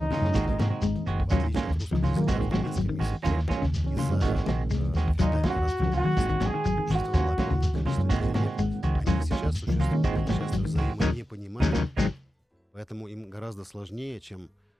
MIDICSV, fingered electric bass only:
0, 0, Header, 1, 3, 480
1, 0, Start_track
1, 0, Tempo, 484653
1, 1302, Time_signature, 4, 2, 24, 8
1, 12357, End_track
2, 0, Start_track
2, 0, Title_t, "Fingered electric bass"
2, 0, Program_c, 0, 33
2, 214, Note_on_c, 0, 42, 85
2, 326, Note_off_c, 0, 42, 0
2, 349, Note_on_c, 0, 32, 100
2, 563, Note_off_c, 0, 32, 0
2, 592, Note_on_c, 0, 44, 97
2, 697, Note_off_c, 0, 44, 0
2, 826, Note_on_c, 0, 32, 96
2, 933, Note_off_c, 0, 32, 0
2, 1056, Note_on_c, 0, 30, 92
2, 1275, Note_off_c, 0, 30, 0
2, 1310, Note_on_c, 0, 39, 101
2, 1523, Note_off_c, 0, 39, 0
2, 1661, Note_on_c, 0, 39, 78
2, 1769, Note_off_c, 0, 39, 0
2, 1904, Note_on_c, 0, 37, 87
2, 2120, Note_off_c, 0, 37, 0
2, 2132, Note_on_c, 0, 51, 93
2, 2244, Note_off_c, 0, 51, 0
2, 2260, Note_on_c, 0, 32, 108
2, 2477, Note_off_c, 0, 32, 0
2, 2503, Note_on_c, 0, 32, 91
2, 2611, Note_off_c, 0, 32, 0
2, 2747, Note_on_c, 0, 32, 92
2, 2854, Note_off_c, 0, 32, 0
2, 2970, Note_on_c, 0, 32, 94
2, 3084, Note_off_c, 0, 32, 0
2, 3227, Note_on_c, 0, 39, 97
2, 3440, Note_off_c, 0, 39, 0
2, 3582, Note_on_c, 0, 39, 75
2, 3812, Note_off_c, 0, 39, 0
2, 3812, Note_on_c, 0, 37, 96
2, 3924, Note_off_c, 0, 37, 0
2, 4050, Note_on_c, 0, 42, 83
2, 4163, Note_off_c, 0, 42, 0
2, 4193, Note_on_c, 0, 32, 99
2, 4404, Note_off_c, 0, 32, 0
2, 4425, Note_on_c, 0, 34, 84
2, 4639, Note_off_c, 0, 34, 0
2, 4663, Note_on_c, 0, 36, 89
2, 4878, Note_off_c, 0, 36, 0
2, 4896, Note_on_c, 0, 39, 82
2, 5114, Note_off_c, 0, 39, 0
2, 5148, Note_on_c, 0, 39, 102
2, 5361, Note_off_c, 0, 39, 0
2, 5509, Note_on_c, 0, 39, 71
2, 5613, Note_off_c, 0, 39, 0
2, 5743, Note_on_c, 0, 37, 88
2, 5959, Note_off_c, 0, 37, 0
2, 5983, Note_on_c, 0, 51, 97
2, 6090, Note_off_c, 0, 51, 0
2, 6108, Note_on_c, 0, 32, 92
2, 6321, Note_off_c, 0, 32, 0
2, 6334, Note_on_c, 0, 32, 92
2, 6446, Note_off_c, 0, 32, 0
2, 6591, Note_on_c, 0, 32, 86
2, 6695, Note_off_c, 0, 32, 0
2, 6828, Note_on_c, 0, 32, 92
2, 6934, Note_off_c, 0, 32, 0
2, 7070, Note_on_c, 0, 39, 98
2, 7283, Note_off_c, 0, 39, 0
2, 7422, Note_on_c, 0, 39, 80
2, 7653, Note_off_c, 0, 39, 0
2, 7653, Note_on_c, 0, 37, 91
2, 7765, Note_off_c, 0, 37, 0
2, 7900, Note_on_c, 0, 42, 86
2, 8008, Note_off_c, 0, 42, 0
2, 8026, Note_on_c, 0, 32, 91
2, 8241, Note_off_c, 0, 32, 0
2, 8264, Note_on_c, 0, 44, 89
2, 8372, Note_off_c, 0, 44, 0
2, 8503, Note_on_c, 0, 32, 88
2, 8612, Note_off_c, 0, 32, 0
2, 8751, Note_on_c, 0, 37, 95
2, 8963, Note_off_c, 0, 37, 0
2, 8985, Note_on_c, 0, 39, 109
2, 9200, Note_off_c, 0, 39, 0
2, 9339, Note_on_c, 0, 39, 73
2, 9448, Note_off_c, 0, 39, 0
2, 9575, Note_on_c, 0, 37, 84
2, 9795, Note_off_c, 0, 37, 0
2, 9816, Note_on_c, 0, 51, 98
2, 9927, Note_off_c, 0, 51, 0
2, 9940, Note_on_c, 0, 32, 101
2, 10158, Note_off_c, 0, 32, 0
2, 10187, Note_on_c, 0, 32, 91
2, 10294, Note_off_c, 0, 32, 0
2, 10428, Note_on_c, 0, 32, 85
2, 10535, Note_off_c, 0, 32, 0
2, 10650, Note_on_c, 0, 37, 100
2, 10765, Note_off_c, 0, 37, 0
2, 10900, Note_on_c, 0, 39, 97
2, 10992, Note_off_c, 0, 39, 0
2, 11506, Note_on_c, 0, 39, 99
2, 11595, Note_off_c, 0, 39, 0
2, 11618, Note_on_c, 0, 39, 101
2, 11711, Note_off_c, 0, 39, 0
2, 11857, Note_on_c, 0, 32, 96
2, 11951, Note_off_c, 0, 32, 0
2, 12357, End_track
3, 0, Start_track
3, 0, Title_t, "Muted fingered electric bass strokes"
3, 711, Note_on_c, 9, 29, 38
3, 810, Note_off_c, 9, 29, 0
3, 6471, Note_on_c, 9, 29, 37
3, 6570, Note_off_c, 9, 29, 0
3, 7312, Note_on_c, 9, 29, 36
3, 7411, Note_off_c, 9, 29, 0
3, 8393, Note_on_c, 9, 29, 40
3, 8492, Note_off_c, 9, 29, 0
3, 12357, End_track
0, 0, End_of_file